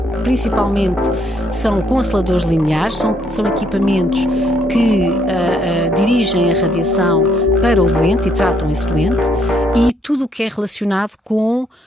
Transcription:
0.00 2.48 G4 medium
0.04 2.49 A1 medium
0.04 2.50 A3 medium
0.04 4.96 E4 medium
0.04 2.50 C5 medium
0.53 0.62 C4 medium
0.53 0.62 E4 medium
0.53 0.62 G4 medium
0.53 0.62 A4 medium
0.97 1.09 C4 medium
0.97 1.09 E4 medium
0.97 1.09 G4 medium
0.97 1.09 A4 medium
2.51 4.96 D1 medium
2.51 4.97 C4 medium
2.51 9.90 F4 medium
2.51 9.90 D5 medium
3.00 3.10 D4 medium
3.00 3.10 E4 medium
3.00 3.10 F4 medium
3.00 3.10 C5 loud
3.45 3.57 D4 medium
3.45 3.57 E4 medium
3.45 3.57 F4 medium
3.45 3.57 A4 loud
4.99 7.44 G1 medium
4.99 9.90 A#3 medium
4.99 9.90 G4 medium
5.48 5.57 D4 medium
5.48 5.57 F4 medium
5.48 5.57 G4 medium
5.48 5.57 A#4 medium
5.92 6.05 D4 medium
5.92 6.05 F4 medium
5.92 6.05 G4 medium
5.92 6.05 A#4 medium
7.47 9.90 A#1 medium
7.95 8.05 D4 medium
7.95 8.05 F4 medium
7.95 8.05 G4 medium
7.95 8.05 A#4 loud
8.39 8.52 D4 medium
8.39 8.52 F4 medium
8.39 8.52 G4 medium
8.39 8.52 A#4 loud
9.18 9.34 D4 medium
9.18 9.34 F4 medium
9.18 9.34 G4 medium
9.18 9.34 A#4 medium
9.49 9.90 D4 medium
9.49 9.90 F4 medium
9.49 9.90 G4 medium
9.49 9.90 A#4 loud

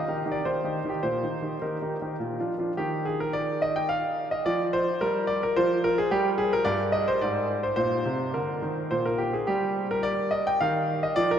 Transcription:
0.00 0.14 D#5 medium
0.08 0.21 D#3 soft
0.08 0.22 D#4 soft
0.08 0.22 G4 soft
0.26 0.40 D#3 soft
0.26 0.40 D#4 soft
0.26 0.40 G4 soft
0.32 0.45 D5 medium
0.45 0.59 D#3 soft
0.45 0.59 D#4 soft
0.45 0.59 G4 soft
0.45 0.88 C5 medium
0.64 0.78 D#3 soft
0.64 0.78 D#4 soft
0.64 0.78 G4 soft
0.84 0.98 D#3 soft
0.84 0.99 D#4 soft
0.84 0.88 G4 soft
0.89 1.03 G4 medium
1.03 1.22 A#2 soft
1.03 1.61 C5 medium
1.23 1.37 D#3 soft
1.23 1.37 D#4 soft
1.23 1.37 G4 soft
1.42 1.56 D#3 soft
1.42 1.57 D#4 soft
1.42 1.56 G4 soft
1.62 1.76 D#3 soft
1.62 1.76 D#4 soft
1.62 1.76 G4 soft
1.62 2.48 A#4 soft
1.82 1.95 D#3 soft
1.82 1.95 D#4 soft
1.82 1.96 G4 soft
2.02 2.15 D#3 soft
2.02 2.15 D#4 soft
2.02 2.15 G4 soft
2.20 2.38 A#2 soft
2.39 2.53 F3 soft
2.39 2.53 D4 soft
2.39 2.53 F4 soft
2.58 2.72 F3 soft
2.58 2.72 D4 soft
2.58 2.72 F4 soft
2.77 3.99 D#3 medium
2.77 3.05 G4 medium
3.05 3.19 G#4 medium
3.20 3.34 A#4 medium
3.33 3.61 D5 medium
3.62 3.75 D#5 medium
3.76 3.89 G5 medium
3.89 4.27 F5 medium
4.31 4.45 D#5 medium
4.46 4.85 F3 medium
4.46 4.62 D5 medium
4.73 5.00 C5 medium
5.01 5.41 G3 medium
5.01 5.28 A#4 medium
5.27 5.41 D5 medium
5.43 5.56 A#4 medium
5.56 5.96 F3 medium
5.56 5.81 C5 medium
5.84 5.97 A#4 medium
5.98 6.11 G#4 medium
6.11 6.51 G3 medium
6.11 6.27 G4 medium
6.38 6.52 G#4 medium
6.53 6.66 A#4 medium
6.65 7.06 G2 medium
6.65 6.82 D5 medium
6.92 7.07 D#5 medium
7.08 7.22 C5 medium
7.21 7.62 G#2 medium
7.21 7.47 D5 medium
7.63 7.75 C5 medium
7.76 8.04 A#2 medium
7.76 8.34 C5 medium
8.06 8.33 C3 soft
8.34 8.62 D3 soft
8.34 8.91 A#4 medium
8.62 8.90 D#3 soft
8.91 9.32 A#2 soft
8.91 9.06 C5 medium
9.06 9.20 A#4 medium
9.18 9.34 G4 medium
9.33 9.48 G#4 medium
9.47 10.29 G3 medium
9.47 9.86 G4 medium
9.91 10.05 A#4 medium
10.03 10.32 D5 medium
10.31 10.46 D#5 medium
10.47 10.61 G5 medium
10.61 11.01 D#3 medium
10.61 11.03 F5 medium
11.03 11.17 D#5 medium
11.16 11.39 F3 medium
11.16 11.30 D5 loud
11.31 11.39 A#4 medium

